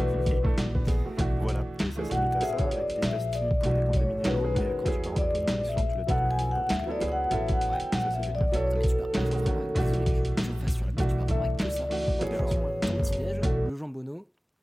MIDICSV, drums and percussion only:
0, 0, Header, 1, 2, 480
1, 0, Start_track
1, 0, Tempo, 612245
1, 929, Time_signature, 4, 2, 24, 8
1, 10738, End_track
2, 0, Start_track
2, 0, Title_t, "Drums"
2, 206, Note_on_c, 9, 42, 72
2, 208, Note_on_c, 9, 36, 98
2, 285, Note_off_c, 9, 42, 0
2, 287, Note_off_c, 9, 36, 0
2, 350, Note_on_c, 9, 36, 97
2, 429, Note_off_c, 9, 36, 0
2, 452, Note_on_c, 9, 38, 109
2, 456, Note_on_c, 9, 42, 98
2, 531, Note_off_c, 9, 38, 0
2, 535, Note_off_c, 9, 42, 0
2, 587, Note_on_c, 9, 36, 96
2, 666, Note_off_c, 9, 36, 0
2, 684, Note_on_c, 9, 36, 87
2, 690, Note_on_c, 9, 42, 65
2, 762, Note_off_c, 9, 36, 0
2, 768, Note_off_c, 9, 42, 0
2, 928, Note_on_c, 9, 36, 108
2, 930, Note_on_c, 9, 42, 89
2, 1006, Note_off_c, 9, 36, 0
2, 1008, Note_off_c, 9, 42, 0
2, 1164, Note_on_c, 9, 42, 63
2, 1243, Note_off_c, 9, 42, 0
2, 1404, Note_on_c, 9, 42, 78
2, 1411, Note_on_c, 9, 38, 103
2, 1482, Note_off_c, 9, 42, 0
2, 1490, Note_off_c, 9, 38, 0
2, 1655, Note_on_c, 9, 42, 67
2, 1734, Note_off_c, 9, 42, 0
2, 1888, Note_on_c, 9, 42, 84
2, 1966, Note_off_c, 9, 42, 0
2, 2026, Note_on_c, 9, 42, 52
2, 2034, Note_on_c, 9, 36, 81
2, 2105, Note_off_c, 9, 42, 0
2, 2112, Note_off_c, 9, 36, 0
2, 2127, Note_on_c, 9, 42, 68
2, 2205, Note_off_c, 9, 42, 0
2, 2271, Note_on_c, 9, 42, 54
2, 2349, Note_off_c, 9, 42, 0
2, 2371, Note_on_c, 9, 38, 111
2, 2375, Note_on_c, 9, 42, 96
2, 2449, Note_off_c, 9, 38, 0
2, 2454, Note_off_c, 9, 42, 0
2, 2609, Note_on_c, 9, 42, 63
2, 2687, Note_off_c, 9, 42, 0
2, 2750, Note_on_c, 9, 36, 87
2, 2828, Note_off_c, 9, 36, 0
2, 2849, Note_on_c, 9, 42, 78
2, 2928, Note_off_c, 9, 42, 0
2, 3084, Note_on_c, 9, 42, 59
2, 3090, Note_on_c, 9, 36, 82
2, 3162, Note_off_c, 9, 42, 0
2, 3169, Note_off_c, 9, 36, 0
2, 3325, Note_on_c, 9, 42, 84
2, 3332, Note_on_c, 9, 38, 105
2, 3403, Note_off_c, 9, 42, 0
2, 3411, Note_off_c, 9, 38, 0
2, 3577, Note_on_c, 9, 42, 67
2, 3578, Note_on_c, 9, 36, 78
2, 3655, Note_off_c, 9, 42, 0
2, 3656, Note_off_c, 9, 36, 0
2, 3807, Note_on_c, 9, 36, 94
2, 3809, Note_on_c, 9, 42, 81
2, 3885, Note_off_c, 9, 36, 0
2, 3887, Note_off_c, 9, 42, 0
2, 3948, Note_on_c, 9, 42, 54
2, 4026, Note_off_c, 9, 42, 0
2, 4047, Note_on_c, 9, 42, 71
2, 4049, Note_on_c, 9, 36, 96
2, 4125, Note_off_c, 9, 42, 0
2, 4127, Note_off_c, 9, 36, 0
2, 4193, Note_on_c, 9, 42, 52
2, 4272, Note_off_c, 9, 42, 0
2, 4293, Note_on_c, 9, 38, 118
2, 4297, Note_on_c, 9, 42, 100
2, 4371, Note_off_c, 9, 38, 0
2, 4375, Note_off_c, 9, 42, 0
2, 4525, Note_on_c, 9, 36, 81
2, 4531, Note_on_c, 9, 42, 67
2, 4603, Note_off_c, 9, 36, 0
2, 4609, Note_off_c, 9, 42, 0
2, 4770, Note_on_c, 9, 36, 95
2, 4771, Note_on_c, 9, 42, 83
2, 4848, Note_off_c, 9, 36, 0
2, 4850, Note_off_c, 9, 42, 0
2, 5008, Note_on_c, 9, 42, 67
2, 5086, Note_off_c, 9, 42, 0
2, 5246, Note_on_c, 9, 42, 89
2, 5254, Note_on_c, 9, 38, 109
2, 5325, Note_off_c, 9, 42, 0
2, 5332, Note_off_c, 9, 38, 0
2, 5498, Note_on_c, 9, 42, 74
2, 5577, Note_off_c, 9, 42, 0
2, 5731, Note_on_c, 9, 42, 81
2, 5809, Note_off_c, 9, 42, 0
2, 5868, Note_on_c, 9, 42, 53
2, 5876, Note_on_c, 9, 36, 82
2, 5947, Note_off_c, 9, 42, 0
2, 5954, Note_off_c, 9, 36, 0
2, 5969, Note_on_c, 9, 42, 71
2, 6047, Note_off_c, 9, 42, 0
2, 6114, Note_on_c, 9, 42, 54
2, 6192, Note_off_c, 9, 42, 0
2, 6212, Note_on_c, 9, 38, 124
2, 6217, Note_on_c, 9, 42, 104
2, 6291, Note_off_c, 9, 38, 0
2, 6295, Note_off_c, 9, 42, 0
2, 6452, Note_on_c, 9, 42, 68
2, 6530, Note_off_c, 9, 42, 0
2, 6591, Note_on_c, 9, 36, 96
2, 6669, Note_off_c, 9, 36, 0
2, 6691, Note_on_c, 9, 42, 88
2, 6770, Note_off_c, 9, 42, 0
2, 6926, Note_on_c, 9, 42, 64
2, 6931, Note_on_c, 9, 36, 79
2, 7005, Note_off_c, 9, 42, 0
2, 7010, Note_off_c, 9, 36, 0
2, 7164, Note_on_c, 9, 42, 81
2, 7171, Note_on_c, 9, 38, 112
2, 7242, Note_off_c, 9, 42, 0
2, 7250, Note_off_c, 9, 38, 0
2, 7302, Note_on_c, 9, 42, 64
2, 7380, Note_off_c, 9, 42, 0
2, 7417, Note_on_c, 9, 42, 80
2, 7418, Note_on_c, 9, 36, 84
2, 7496, Note_off_c, 9, 42, 0
2, 7497, Note_off_c, 9, 36, 0
2, 7647, Note_on_c, 9, 36, 90
2, 7650, Note_on_c, 9, 42, 89
2, 7725, Note_off_c, 9, 36, 0
2, 7728, Note_off_c, 9, 42, 0
2, 7789, Note_on_c, 9, 42, 51
2, 7867, Note_off_c, 9, 42, 0
2, 7889, Note_on_c, 9, 42, 66
2, 7890, Note_on_c, 9, 36, 101
2, 7967, Note_off_c, 9, 42, 0
2, 7968, Note_off_c, 9, 36, 0
2, 8034, Note_on_c, 9, 42, 58
2, 8112, Note_off_c, 9, 42, 0
2, 8133, Note_on_c, 9, 38, 114
2, 8137, Note_on_c, 9, 42, 94
2, 8211, Note_off_c, 9, 38, 0
2, 8215, Note_off_c, 9, 42, 0
2, 8365, Note_on_c, 9, 36, 86
2, 8371, Note_on_c, 9, 42, 69
2, 8443, Note_off_c, 9, 36, 0
2, 8449, Note_off_c, 9, 42, 0
2, 8609, Note_on_c, 9, 36, 99
2, 8610, Note_on_c, 9, 42, 84
2, 8687, Note_off_c, 9, 36, 0
2, 8688, Note_off_c, 9, 42, 0
2, 8846, Note_on_c, 9, 42, 63
2, 8851, Note_on_c, 9, 36, 71
2, 8925, Note_off_c, 9, 42, 0
2, 8929, Note_off_c, 9, 36, 0
2, 9084, Note_on_c, 9, 42, 78
2, 9091, Note_on_c, 9, 38, 99
2, 9163, Note_off_c, 9, 42, 0
2, 9170, Note_off_c, 9, 38, 0
2, 9222, Note_on_c, 9, 42, 60
2, 9301, Note_off_c, 9, 42, 0
2, 9337, Note_on_c, 9, 46, 50
2, 9415, Note_off_c, 9, 46, 0
2, 9469, Note_on_c, 9, 36, 74
2, 9547, Note_off_c, 9, 36, 0
2, 9572, Note_on_c, 9, 42, 79
2, 9651, Note_off_c, 9, 42, 0
2, 9716, Note_on_c, 9, 36, 75
2, 9794, Note_off_c, 9, 36, 0
2, 9809, Note_on_c, 9, 42, 65
2, 9810, Note_on_c, 9, 36, 95
2, 9888, Note_off_c, 9, 36, 0
2, 9888, Note_off_c, 9, 42, 0
2, 10054, Note_on_c, 9, 38, 113
2, 10058, Note_on_c, 9, 42, 93
2, 10132, Note_off_c, 9, 38, 0
2, 10136, Note_off_c, 9, 42, 0
2, 10188, Note_on_c, 9, 36, 87
2, 10267, Note_off_c, 9, 36, 0
2, 10290, Note_on_c, 9, 42, 64
2, 10369, Note_off_c, 9, 42, 0
2, 10530, Note_on_c, 9, 36, 98
2, 10531, Note_on_c, 9, 42, 86
2, 10608, Note_off_c, 9, 36, 0
2, 10610, Note_off_c, 9, 42, 0
2, 10738, End_track
0, 0, End_of_file